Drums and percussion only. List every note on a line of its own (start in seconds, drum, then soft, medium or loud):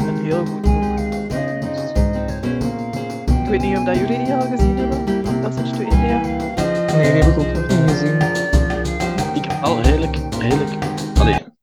0.15 pandeiro soft
0.31 pandeiro soft
0.46 pandeiro soft
0.65 pandeiro medium
0.65 surdo medium
0.83 pandeiro soft
0.98 pandeiro soft
1.12 pandeiro medium
1.31 pandeiro medium
1.31 surdo soft
1.48 pandeiro soft
1.62 pandeiro soft
1.77 pandeiro medium
1.96 pandeiro medium
1.96 surdo medium
2.13 pandeiro soft
2.28 pandeiro soft
2.43 pandeiro medium
2.61 pandeiro medium
2.61 surdo soft
2.79 pandeiro soft
2.93 pandeiro medium
3.10 pandeiro soft
3.27 pandeiro medium
3.27 surdo medium
3.45 pandeiro soft
3.60 pandeiro soft
3.76 pandeiro medium
3.94 pandeiro medium
3.94 surdo soft
4.12 pandeiro soft
4.25 pandeiro soft
4.41 pandeiro soft
4.59 pandeiro medium
4.59 surdo medium
4.77 pandeiro soft
4.92 pandeiro medium
5.07 pandeiro medium
5.26 pandeiro medium
5.26 surdo soft
5.42 pandeiro soft
5.57 pandeiro medium
5.73 pandeiro medium
5.91 pandeiro medium
5.91 surdo medium
6.08 pandeiro soft
6.24 pandeiro soft
6.40 pandeiro medium
6.58 pandeiro medium
6.58 tamborim medium
6.58 maracas medium
6.58 surdo medium
6.75 pandeiro soft
6.75 maracas soft
6.89 pandeiro soft
6.89 tamborim medium
6.89 maracas medium
7.04 pandeiro medium
7.04 maracas medium
7.22 pandeiro medium
7.22 tamborim medium
7.22 maracas medium
7.22 surdo medium
7.39 pandeiro soft
7.39 maracas soft
7.55 pandeiro medium
7.70 pandeiro medium
7.70 maracas medium
7.88 pandeiro medium
7.88 tamborim medium
7.88 maracas medium
7.88 surdo medium
8.06 pandeiro soft
8.06 maracas soft
8.21 pandeiro medium
8.21 tamborim medium
8.35 pandeiro medium
8.35 maracas medium
8.53 pandeiro medium
8.53 maracas medium
8.53 surdo medium
8.70 pandeiro soft
8.70 tamborim medium
8.70 maracas soft
8.85 pandeiro medium
8.85 maracas medium
9.00 pandeiro medium
9.00 tamborim medium
9.00 maracas medium
9.18 pandeiro medium
9.18 tamborim medium
9.18 maracas medium
9.18 surdo medium
9.36 pandeiro soft
9.36 maracas soft
9.50 pandeiro medium
9.50 tamborim medium
9.66 pandeiro medium
9.66 maracas medium
9.84 pandeiro medium
9.84 tamborim medium
9.84 maracas medium
9.84 surdo medium
10.02 pandeiro soft
10.02 maracas soft
10.16 pandeiro medium
10.32 pandeiro medium
10.32 maracas medium
10.51 pandeiro medium
10.51 tamborim medium
10.51 maracas medium
10.51 surdo medium
10.67 pandeiro soft
10.67 maracas soft
10.82 pandeiro medium
10.82 tamborim medium
10.98 pandeiro medium
10.98 maracas medium
11.16 pandeiro medium
11.16 maracas medium
11.16 surdo medium
11.33 pandeiro soft
11.33 tamborim medium
11.33 maracas soft